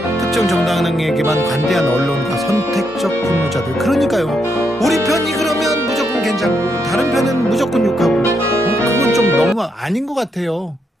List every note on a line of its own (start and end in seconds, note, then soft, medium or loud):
0.03 1.59 F1 medium
0.03 1.59 F2 medium
0.03 0.39 A3 medium
0.03 0.96 A3 medium
0.03 0.39 C4 medium
0.03 0.96 C4 medium
0.03 1.00 F4 loud
0.03 0.40 F4 medium
0.03 0.40 C5 medium
0.55 0.71 A3 medium
0.55 0.71 C4 medium
0.55 0.71 F4 medium
0.55 0.71 D#5 medium
0.76 0.97 A3 medium
0.76 0.97 C4 medium
0.76 0.97 F4 medium
0.76 0.97 A4 medium
1.08 1.24 A3 medium
1.08 1.24 C4 medium
1.08 1.25 F4 medium
1.08 1.25 C5 medium
1.24 1.61 C4 medium
1.24 1.61 F4 medium
1.24 1.61 A4 medium
1.35 1.56 A3 medium
1.35 1.56 C4 medium
1.35 1.56 F4 medium
1.35 1.57 C5 medium
1.63 3.19 A#1 medium
1.63 3.19 A#2 medium
1.63 1.99 A#3 medium
1.63 1.99 C#4 medium
1.63 2.28 C#4 medium
1.63 1.99 F4 medium
1.63 2.28 F4 medium
1.63 2.03 A#4 medium
1.63 1.99 C#5 medium
2.05 2.27 A#4 medium
2.15 2.31 A#3 medium
2.15 2.31 C#4 medium
2.15 2.31 F4 medium
2.15 2.31 C#5 medium
2.29 3.04 A#3 medium
2.29 3.04 C#4 medium
2.29 2.84 F4 medium
2.35 2.56 A#3 medium
2.35 2.56 C#4 medium
2.35 2.56 F4 medium
2.35 2.57 C#5 medium
2.67 2.83 A#3 medium
2.67 2.83 C#4 medium
2.67 2.84 F4 medium
2.67 2.84 C5 medium
2.85 3.09 A4 medium
2.94 3.15 A#3 medium
2.94 3.16 C#4 medium
2.94 3.16 F4 medium
2.94 3.16 C#5 medium
3.09 3.84 C#4 medium
3.09 3.84 F#4 medium
3.09 3.63 A#4 medium
3.22 3.99 F#1 medium
3.22 3.99 F#2 medium
3.22 3.58 A#3 medium
3.22 3.58 C#4 medium
3.22 3.59 F#4 medium
3.22 3.59 C#5 medium
3.74 3.90 A#3 medium
3.74 3.90 C#4 medium
3.74 3.90 F#4 medium
3.74 3.90 C5 medium
3.94 4.02 A#3 medium
3.94 4.02 C#4 medium
3.94 4.03 F#4 medium
3.94 4.03 C#5 medium
4.03 4.78 A#1 medium
4.03 4.79 A#2 medium
4.27 4.43 A#3 medium
4.27 4.44 F4 medium
4.27 4.44 G#4 medium
4.27 4.44 D5 medium
4.44 4.80 G#3 medium
4.44 4.80 D4 medium
4.44 4.81 F4 medium
4.55 4.75 A#3 medium
4.55 4.76 F4 medium
4.55 4.76 G#4 medium
4.55 4.76 D5 medium
4.83 6.38 G1 medium
4.83 6.38 G2 medium
4.83 5.18 A#3 medium
4.83 5.18 D#4 medium
4.83 5.59 D#4 medium
4.83 5.19 G4 medium
4.83 5.23 A4 loud
4.83 5.19 D#5 medium
5.24 5.47 G4 medium
5.34 5.50 A#3 medium
5.34 5.50 D#4 medium
5.34 5.50 G4 medium
5.34 5.50 D#5 medium
5.49 5.62 G4 medium
5.54 5.75 A#3 medium
5.54 5.75 D#4 medium
5.54 5.76 G4 medium
5.54 5.76 A4 medium
5.63 5.87 D#4 medium
5.63 6.26 G4 medium
5.63 5.86 A#4 medium
5.87 6.03 A#3 medium
5.87 6.03 D#4 medium
5.87 6.39 D#4 medium
5.87 6.03 G4 medium
5.87 6.24 A4 loud
5.87 6.03 C#5 medium
6.14 6.34 A#3 medium
6.14 6.35 D#4 medium
6.14 6.35 G4 medium
6.14 6.35 F5 medium
6.28 6.42 G4 medium
6.41 7.17 F1 medium
6.41 7.17 F2 medium
6.41 6.47 A3 medium
6.41 7.57 A#3 medium
6.41 6.77 C4 medium
6.41 7.58 C4 medium
6.41 6.78 F4 medium
6.41 7.57 F4 medium
6.41 6.78 C5 medium
6.46 6.79 A#3 medium
6.93 7.09 A#3 medium
6.93 7.09 C4 medium
6.93 7.09 F4 medium
6.93 7.09 D#5 medium
7.12 7.20 A#3 medium
7.12 7.21 C4 medium
7.12 7.21 F4 medium
7.12 7.21 C5 medium
7.20 7.96 F1 medium
7.20 7.96 F2 medium
7.44 7.61 A3 medium
7.44 7.61 C4 medium
7.44 7.61 F4 medium
7.44 7.61 C5 medium
7.71 7.93 A3 medium
7.71 7.93 C4 medium
7.71 7.93 F4 medium
7.71 7.93 C5 medium
7.99 8.75 A#1 medium
7.99 8.75 A#2 medium
7.99 8.17 A#3 medium
7.99 8.17 F4 medium
7.99 8.17 G#4 medium
7.99 8.17 C#5 loud
8.24 8.40 A#3 medium
8.24 8.41 F4 medium
8.24 8.32 F4 medium
8.24 8.41 G#4 medium
8.24 8.41 C5 medium
8.39 8.77 C#4 medium
8.39 8.77 F4 medium
8.39 8.77 G#4 medium
8.50 8.72 A#3 medium
8.50 8.72 F4 medium
8.50 8.72 G#4 medium
8.50 8.72 D#5 medium
8.79 9.52 C#2 medium
8.79 9.52 C#3 medium
8.79 8.96 B3 medium
8.79 9.52 D#4 medium
8.79 8.96 F4 medium
8.79 9.52 F4 medium
8.79 9.44 A#4 loud
8.79 8.97 A#4 medium
8.79 8.97 D#5 medium
9.04 9.20 B3 medium
9.04 9.20 F4 medium
9.04 9.20 A#4 medium
9.04 9.20 F5 medium
9.32 9.52 B3 medium
9.32 9.52 F4 medium
9.32 9.52 A#4 medium
9.32 9.52 C#5 medium
9.45 9.52 G#4 loud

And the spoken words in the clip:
특정 정당에게만 관대한 언론과 선택적 분노자들. 그러니까요. 우리 편이 그러면 무조건 괜찮고 다른 편은 무조건 욕하고. 어 그건 좀 너무 아닌 것 같아요.